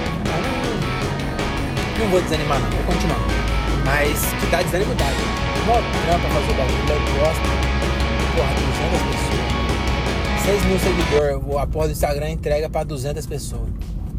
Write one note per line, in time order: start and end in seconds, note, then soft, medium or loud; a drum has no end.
0.06 0.21 E1 medium
0.06 0.24 E2 medium
0.06 0.24 B2 medium
0.06 0.24 E3 medium
0.06 0.24 G#3 medium
0.06 0.13 C#4 medium
0.06 0.13 C#5 medium
0.06 kick loud
0.06 open hi-hat medium
0.25 0.40 F#1 medium
0.25 0.43 F#2 medium
0.25 0.44 C#3 medium
0.25 0.62 E3 medium
0.25 0.44 F#3 medium
0.25 0.63 E4 medium
0.25 snare loud
0.44 0.73 F#1 medium
0.44 0.63 F#2 loud
0.44 0.63 C#3 medium
0.44 0.63 F#3 loud
0.44 kick loud
0.44 open hi-hat medium
0.63 0.81 F#2 medium
0.63 0.81 C#3 medium
0.63 0.81 F#3 medium
0.63 0.82 F#4 medium
0.63 snare loud
0.82 0.96 F#2 medium
0.82 1.01 F#2 medium
0.82 1.01 C#3 medium
0.82 1.00 E3 medium
0.82 1.01 F#3 medium
0.82 1.00 E4 medium
0.82 kick loud
0.82 open hi-hat medium
1.00 1.15 F#1 medium
1.00 1.19 F#2 medium
1.00 1.19 C#3 medium
1.00 1.50 D#4 loud
1.00 1.45 D#5 medium
1.00 snare loud
1.19 1.48 F#1 medium
1.19 1.37 F#2 medium
1.19 1.38 C#3 medium
1.19 kick loud
1.19 open hi-hat medium
1.39 1.57 F#2 medium
1.39 1.57 C#3 medium
1.39 1.58 F#3 loud
1.39 snare loud
1.47 1.58 C#4 medium
1.47 1.57 C#5 medium
1.57 1.72 F#1 medium
1.57 1.75 F#2 medium
1.57 1.76 C#3 medium
1.57 1.84 B3 medium
1.57 1.85 B4 medium
1.57 kick loud
1.57 open hi-hat medium
1.77 1.91 B1 medium
1.77 1.96 B2 medium
1.77 1.96 F#3 medium
1.77 1.96 B3 medium
1.77 snare loud
1.95 2.10 B1 loud
1.95 2.15 B2 medium
1.95 2.15 F#3 medium
1.95 2.15 B3 loud
1.95 kick loud
1.95 open hi-hat medium
2.15 2.29 B1 medium
2.15 2.33 B2 medium
2.15 2.33 F#3 medium
2.15 snare loud
2.33 2.48 B1 medium
2.33 2.53 B2 medium
2.33 2.53 F#3 medium
2.33 2.53 B3 medium
2.33 kick loud
2.33 open hi-hat medium
2.53 2.67 B1 medium
2.53 2.71 B2 medium
2.53 2.71 F#3 medium
2.53 2.74 G#3 medium
2.53 2.71 G#4 medium
2.53 snare loud
2.71 2.86 B1 medium
2.71 2.89 B2 medium
2.71 2.90 F#3 medium
2.71 3.11 B3 medium
2.71 3.07 B4 medium
2.71 kick loud
2.71 open hi-hat soft
2.90 3.06 G#2 medium
2.90 3.08 B2 medium
2.90 3.09 F#3 medium
2.90 3.09 B3 loud
2.90 snare loud
3.09 3.24 B1 medium
3.09 3.27 B2 medium
3.09 3.27 F#3 medium
3.09 3.29 C#4 medium
3.09 3.27 C#5 medium
3.09 kick loud
3.09 open hi-hat medium
3.28 3.44 F#1 medium
3.28 3.46 F#2 medium
3.28 3.47 C#3 medium
3.28 3.47 F#3 medium
3.28 3.48 D#4 loud
3.28 3.46 D#5 medium
3.28 snare loud
3.47 3.76 F#1 medium
3.47 3.65 F#2 medium
3.47 3.66 C#3 medium
3.47 3.75 E3 medium
3.47 3.66 F#3 medium
3.47 3.77 E4 medium
3.47 kick loud
3.47 open hi-hat medium
3.67 3.84 F#2 medium
3.67 3.84 C#3 medium
3.67 snare medium
3.77 4.05 D#4 loud
3.77 4.04 D#5 medium
3.85 4.02 F#2 medium
3.85 4.00 F#2 medium
3.85 4.03 C#3 medium
3.85 4.04 F#3 medium
3.85 kick loud
3.85 open hi-hat medium
4.04 4.20 F#1 medium
4.04 4.21 F#2 medium
4.04 4.21 C#3 medium
4.04 4.23 E3 medium
4.04 4.24 E4 loud
4.04 snare loud
4.22 4.52 B1 medium
4.22 4.41 B2 loud
4.22 4.41 F#3 loud
4.22 4.77 F#3 medium
4.22 4.41 B3 loud
4.22 4.77 F#4 medium
4.22 kick loud
4.22 open hi-hat medium
4.42 4.60 B2 medium
4.42 4.60 F#3 medium
4.42 4.61 B3 loud
4.42 snare loud
4.61 4.89 G#1 loud
4.61 4.78 B2 medium
4.61 4.78 F#3 medium
4.61 kick loud
4.61 snare medium
4.80 4.97 B2 medium
4.80 4.97 F#3 medium
4.80 snare medium
4.97 5.12 F#1 loud
4.97 5.16 F#2 loud
4.97 5.16 C#3 loud
4.97 5.17 F#3 loud
4.97 5.18 A#3 loud
4.97 5.17 A#3 medium
4.97 5.18 C#4 loud
4.97 5.19 F#4 loud
4.97 kick loud
4.97 crash loud
5.01 5.20 A#4 medium
5.17 5.31 F#1 medium
5.17 5.35 F#2 medium
5.17 5.36 C#3 medium
5.17 5.36 F#3 medium
5.17 5.36 A#3 medium
5.17 5.38 C#4 loud
5.17 5.72 C#4 medium
5.17 5.37 F#4 medium
5.17 5.75 C#5 medium
5.17 snare loud
5.36 5.49 E1 medium
5.36 5.53 F#2 medium
5.36 5.54 C#3 medium
5.36 5.54 F#3 medium
5.36 5.54 A#3 medium
5.36 5.55 C#4 loud
5.36 5.55 F#4 medium
5.36 kick loud
5.36 ride medium
5.54 5.69 F#1 medium
5.54 5.72 F#2 medium
5.54 5.72 C#3 loud
5.54 5.73 F#3 loud
5.54 5.73 A#3 medium
5.54 5.74 C#4 medium
5.54 5.74 F#4 medium
5.54 snare loud
5.73 5.87 F#1 medium
5.73 5.92 F#2 loud
5.73 5.92 C#3 loud
5.73 5.93 F#3 loud
5.73 5.93 A#3 loud
5.73 5.94 C#4 loud
5.73 5.92 E4 medium
5.73 5.94 F#4 loud
5.73 5.95 E5 loud
5.73 kick loud
5.73 ride medium
5.93 6.10 F#2 medium
5.93 6.06 F#2 loud
5.93 6.11 C#3 medium
5.93 6.12 F#3 medium
5.93 6.12 A#3 loud
5.93 6.13 C#4 medium
5.93 6.29 F#4 medium
5.93 6.12 F#4 medium
5.93 6.31 F#5 medium
5.93 snare loud
6.11 6.25 F#1 loud
6.11 6.29 F#2 medium
6.11 6.30 C#3 medium
6.11 6.31 F#3 loud
6.11 6.31 A#3 medium
6.11 6.32 C#4 loud
6.11 6.32 F#4 loud
6.11 kick loud
6.11 ride medium
6.31 6.44 F#1 medium
6.31 6.48 F#2 medium
6.31 6.49 C#3 medium
6.31 6.50 F#3 medium
6.31 6.50 A#3 medium
6.31 6.51 C#4 medium
6.31 6.49 E4 medium
6.31 6.51 F#4 medium
6.31 6.50 E5 loud
6.31 snare loud
6.49 6.62 F#1 loud
6.49 6.67 F#2 loud
6.49 6.68 C#3 loud
6.49 6.68 F#3 loud
6.49 6.68 A#3 loud
6.49 6.69 C#4 loud
6.49 6.67 D#4 medium
6.49 6.69 F#4 loud
6.49 6.69 D#5 loud
6.49 kick loud
6.49 ride medium
6.68 6.82 F#1 loud
6.68 6.86 F#2 medium
6.68 6.86 C#3 medium
6.68 6.87 F#3 medium
6.68 6.87 A#3 medium
6.68 6.88 C#4 medium
6.68 7.04 C#4 medium
6.68 6.88 F#4 loud
6.68 7.05 C#5 medium
6.68 snare loud
6.87 7.00 E1 loud
6.87 7.06 F#2 medium
6.87 7.06 C#3 medium
6.87 7.06 F#3 medium
6.87 7.07 A#3 medium
6.87 7.08 C#4 medium
6.87 7.08 F#4 medium
6.87 kick loud
6.87 ride medium
7.06 7.20 F#1 medium
7.06 7.24 F#2 medium
7.06 7.25 C#3 medium
7.06 7.25 F#3 medium
7.06 7.25 A#3 loud
7.06 7.59 C#4 medium
7.06 7.27 C#4 loud
7.06 7.26 F#4 loud
7.06 7.58 C#5 medium
7.06 snare loud
7.25 7.38 F#1 medium
7.25 7.43 F#2 loud
7.25 7.43 C#3 loud
7.25 7.43 F#3 loud
7.25 7.44 A#3 loud
7.25 7.45 C#4 loud
7.25 7.44 F#4 loud
7.25 kick loud
7.25 ride medium
7.44 7.61 F#2 medium
7.44 7.57 F#2 loud
7.44 7.61 C#3 medium
7.44 7.62 F#3 loud
7.44 7.62 A#3 medium
7.44 7.63 C#4 medium
7.44 7.62 F#4 medium
7.44 snare loud
7.62 7.75 C#2 loud
7.62 7.80 C#3 loud
7.62 7.80 G#3 loud
7.62 7.82 C#4 loud
7.62 7.81 G#4 loud
7.62 kick loud
7.62 ride medium
7.81 7.95 C#2 medium
7.81 7.99 C#3 medium
7.81 7.99 G#3 medium
7.81 8.01 C#4 medium
7.81 7.99 G#4 medium
7.81 snare loud
8.00 8.13 F#1 loud
8.00 8.17 F#2 loud
8.00 8.18 C#3 loud
8.00 8.18 F#3 loud
8.00 8.19 A#3 loud
8.00 8.18 C#4 medium
8.00 8.20 C#4 loud
8.00 8.19 F#4 loud
8.00 8.21 C#5 medium
8.00 kick loud
8.00 ride medium
8.18 8.32 F#1 medium
8.18 8.35 F#2 medium
8.18 8.36 C#3 medium
8.18 8.36 F#3 medium
8.18 8.37 A#3 medium
8.18 8.37 C#4 loud
8.18 8.72 E4 medium
8.18 8.38 F#4 loud
8.18 8.76 E5 loud
8.18 snare loud
8.37 8.50 E1 loud
8.37 8.55 F#2 medium
8.37 8.55 C#3 medium
8.37 8.56 F#3 medium
8.37 8.56 A#3 medium
8.37 8.57 C#4 medium
8.37 8.57 F#4 medium
8.37 kick loud
8.37 ride medium
8.56 8.69 F#1 medium
8.56 8.72 F#2 loud
8.56 8.73 C#3 loud
8.56 8.73 F#3 loud
8.56 8.74 A#3 loud
8.56 8.74 C#4 loud
8.56 8.74 F#4 loud
8.56 snare loud
8.74 8.88 F#1 medium
8.74 8.92 F#2 loud
8.74 8.92 C#3 loud
8.74 8.93 F#3 loud
8.74 8.93 A#3 loud
8.74 8.93 C#4 loud
8.74 8.94 F#4 loud
8.74 8.93 F#4 medium
8.74 8.95 F#5 loud
8.74 kick loud
8.74 ride medium
8.93 9.11 F#2 medium
8.93 9.06 F#2 loud
8.93 9.11 C#3 medium
8.93 9.12 F#3 medium
8.93 9.12 A#3 medium
8.93 9.13 C#4 medium
8.93 9.13 F#4 medium
8.93 9.29 A#4 medium
8.93 9.33 A#5 loud
8.93 snare loud
9.12 9.25 F#1 loud
9.12 9.30 F#2 loud
9.12 9.31 C#3 loud
9.12 9.32 F#3 medium
9.12 9.32 A#3 medium
9.12 9.32 C#4 medium
9.12 9.33 F#4 loud
9.12 kick loud
9.12 ride medium
9.32 9.44 F#1 medium
9.32 9.49 F#2 medium
9.32 9.50 C#3 medium
9.32 9.50 F#3 medium
9.32 9.50 A#3 medium
9.32 9.51 C#4 medium
9.32 9.51 F#4 medium
9.32 9.49 G#4 medium
9.32 9.51 G#5 medium
9.32 snare loud
9.50 9.63 F#1 loud
9.50 9.68 F#2 loud
9.50 9.69 C#3 loud
9.50 9.69 F#3 loud
9.50 9.69 A#3 loud
9.50 9.70 C#4 loud
9.50 9.68 F#4 medium
9.50 9.70 F#4 loud
9.50 9.70 F#5 medium
9.50 kick loud
9.50 ride medium
9.68 9.81 F#1 medium
9.68 9.88 F#2 medium
9.68 9.88 C#3 medium
9.68 9.89 F#3 medium
9.68 9.89 A#3 medium
9.68 9.89 C#4 medium
9.68 10.05 E4 medium
9.68 9.90 F#4 loud
9.68 10.05 E5 loud
9.68 snare loud
9.87 10.01 E1 medium
9.87 10.06 F#2 medium
9.87 10.06 C#3 medium
9.87 10.07 F#3 medium
9.87 10.07 A#3 loud
9.87 10.08 C#4 medium
9.87 10.08 F#4 medium
9.87 kick loud
9.87 ride medium
10.06 10.19 F#1 medium
10.06 10.25 F#2 medium
10.06 10.25 C#3 medium
10.06 10.25 F#3 medium
10.06 10.25 A#3 medium
10.06 10.26 C#4 loud
10.06 10.59 E4 medium
10.06 10.26 F#4 loud
10.06 10.59 E5 medium
10.06 snare loud
10.25 10.38 C#2 medium
10.25 10.43 C#3 loud
10.25 10.44 G#3 loud
10.25 10.44 C#4 loud
10.25 10.45 G#4 loud
10.25 kick loud
10.25 ride medium
10.44 10.62 C#3 medium
10.44 10.57 C#3 loud
10.44 10.62 G#3 medium
10.44 10.63 C#4 medium
10.44 10.63 G#4 loud
10.44 snare loud
10.63 10.76 B1 loud
10.63 10.81 B2 medium
10.63 10.82 F#3 medium
10.63 10.83 B3 loud
10.63 10.82 F#4 loud
10.63 kick loud
10.63 ride medium
10.81 10.94 B1 medium
10.81 10.99 B2 medium
10.81 11.00 F#3 medium
10.81 11.00 B3 medium
10.81 11.00 F#4 medium
10.81 snare loud
11.00 11.13 E1 loud
11.00 11.18 E2 medium
11.00 11.18 B2 loud
11.00 11.19 E3 loud
11.00 11.19 G#3 loud
11.00 11.19 B3 loud
11.00 11.19 B3 medium
11.00 11.19 E4 loud
11.00 11.19 B4 medium
11.00 kick loud
11.00 crash loud